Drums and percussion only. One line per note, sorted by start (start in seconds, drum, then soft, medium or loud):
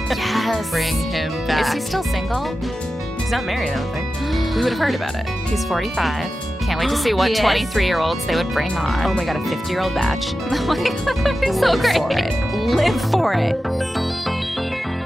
0.06 maracas medium
0.15 closed hi-hat soft
0.15 muted conga medium
0.15 low conga medium
0.35 snare medium
0.35 closed hi-hat medium
0.35 high conga medium
0.53 closed hi-hat soft
0.53 muted conga medium
0.53 low conga soft
0.53 maracas medium
0.73 closed hi-hat soft
0.91 kick medium
0.91 closed hi-hat medium
0.91 muted conga medium
0.91 high conga medium
0.91 maracas medium
1.10 closed hi-hat medium
1.29 closed hi-hat medium
1.29 low conga medium
1.48 snare medium
1.48 closed hi-hat medium
1.48 high conga medium
1.67 closed hi-hat medium
1.67 muted conga medium
1.86 closed hi-hat medium
1.86 low conga medium
1.86 maracas medium
1.95 maracas soft
2.05 kick medium
2.05 closed hi-hat medium
2.05 muted conga medium
2.05 high conga medium
2.15 maracas soft
2.24 kick medium
2.24 closed hi-hat soft
2.33 low conga soft
2.33 maracas medium
2.43 closed hi-hat soft
2.43 muted conga medium
2.43 low conga medium
2.62 snare medium
2.62 closed hi-hat medium
2.62 high conga medium
2.80 closed hi-hat soft
2.80 muted conga medium
2.80 low conga soft
2.80 maracas loud
2.98 closed hi-hat soft
2.98 low conga medium
3.17 kick medium
3.17 closed hi-hat medium
3.17 muted conga medium
3.17 high conga medium
3.17 maracas loud
3.38 closed hi-hat soft
3.56 closed hi-hat soft
3.56 muted conga medium
3.56 low conga medium
3.66 maracas medium
3.75 snare medium
3.75 closed hi-hat medium
3.75 high conga medium
3.94 closed hi-hat soft
3.94 muted conga medium
4.13 snare soft
4.13 closed hi-hat medium
4.13 low conga medium
4.13 maracas medium
4.23 maracas soft
4.32 kick medium
4.32 closed hi-hat medium
4.32 muted conga medium
4.32 high conga medium
4.44 maracas soft
4.51 kick medium
4.51 closed hi-hat medium
4.61 low conga soft
4.61 maracas medium
4.70 closed hi-hat soft
4.70 muted conga medium
4.70 low conga medium
4.89 snare medium
4.89 closed hi-hat medium
4.89 high conga medium
5.08 closed hi-hat soft
5.08 muted conga medium
5.08 low conga soft
5.08 maracas medium
5.27 closed hi-hat soft
5.27 low conga medium
5.46 kick medium
5.46 closed hi-hat medium
5.46 muted conga medium
5.46 high conga medium
5.46 maracas medium
5.65 closed hi-hat soft
5.65 low conga soft
5.85 closed hi-hat soft
5.85 low conga medium
5.94 low conga soft
5.94 maracas medium
6.04 snare medium
6.04 closed hi-hat medium
6.04 high conga medium
6.14 maracas soft
6.23 closed hi-hat soft
6.23 muted conga medium
6.23 maracas soft
6.32 low conga soft
6.32 maracas soft
6.41 closed hi-hat soft
6.41 low conga medium
6.41 maracas medium
6.60 kick medium
6.60 closed hi-hat medium
6.60 muted conga medium
6.60 high conga medium
6.70 low conga soft
6.80 kick medium
6.80 closed hi-hat soft
6.80 maracas soft
6.88 maracas medium
6.97 closed hi-hat soft
6.97 muted conga loud
6.97 low conga loud
7.17 snare medium
7.17 closed hi-hat medium
7.17 high conga loud
7.17 low conga soft
7.36 closed hi-hat soft
7.36 muted conga loud
7.36 maracas medium
7.55 closed hi-hat soft
7.55 low conga loud
7.74 kick medium
7.74 closed hi-hat medium
7.74 muted conga loud
7.74 high conga medium
7.74 maracas medium
7.94 closed hi-hat medium
8.12 closed hi-hat soft
8.12 muted conga loud
8.12 low conga medium
8.23 maracas medium
8.31 snare medium
8.31 closed hi-hat medium
8.31 high conga loud
8.50 closed hi-hat soft
8.50 muted conga loud
8.69 closed hi-hat medium
8.69 low conga loud
8.69 maracas medium
8.80 maracas soft
8.88 kick medium
8.88 closed hi-hat medium
8.88 muted conga loud
8.88 high conga loud
8.98 maracas soft
9.07 kick medium
9.07 closed hi-hat soft
9.17 low conga soft
9.17 maracas medium
9.26 closed hi-hat soft
9.26 muted conga loud
9.26 low conga loud
9.45 snare medium
9.45 closed hi-hat medium
9.45 high conga loud
9.64 closed hi-hat soft
9.64 low conga soft
9.64 maracas medium
9.82 closed hi-hat soft
9.82 low conga loud
10.02 kick medium
10.02 closed hi-hat medium
10.02 muted conga loud
10.02 high conga loud
10.02 maracas medium
10.21 closed hi-hat soft
10.40 closed hi-hat soft
10.40 muted conga loud
10.40 low conga medium
10.50 maracas medium
10.59 snare medium
10.59 closed hi-hat medium
10.59 high conga medium
10.78 closed hi-hat medium
10.78 muted conga medium
10.97 closed hi-hat medium
10.97 low conga medium
10.97 maracas medium
11.07 maracas soft
11.16 kick medium
11.16 closed hi-hat medium
11.16 muted conga medium
11.16 high conga medium
11.26 maracas soft
11.35 kick medium
11.35 closed hi-hat soft
11.44 low conga soft
11.44 maracas medium
11.54 closed hi-hat soft
11.54 muted conga medium
11.54 low conga medium
11.73 snare medium
11.73 closed hi-hat medium
11.73 high conga medium
11.92 closed hi-hat soft
11.92 muted conga medium
11.92 low conga soft
11.92 maracas medium
12.11 closed hi-hat soft
12.11 low conga medium
12.30 kick medium
12.30 closed hi-hat medium
12.30 muted conga medium
12.30 high conga medium
12.30 maracas medium
12.49 closed hi-hat soft
12.67 closed hi-hat soft
12.67 muted conga medium
12.67 low conga medium
12.77 maracas medium
12.85 snare medium
12.85 closed hi-hat medium
12.85 high conga medium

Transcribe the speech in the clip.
yes. Bring him back. Is he still single? He's not married, I don't think. We would have heard about it. He's 45. Can't wait to see what 23 year olds they would bring on. Oh my god, a 50 year old batch. Oh my God, that'd be so Live great. for it. Live for it.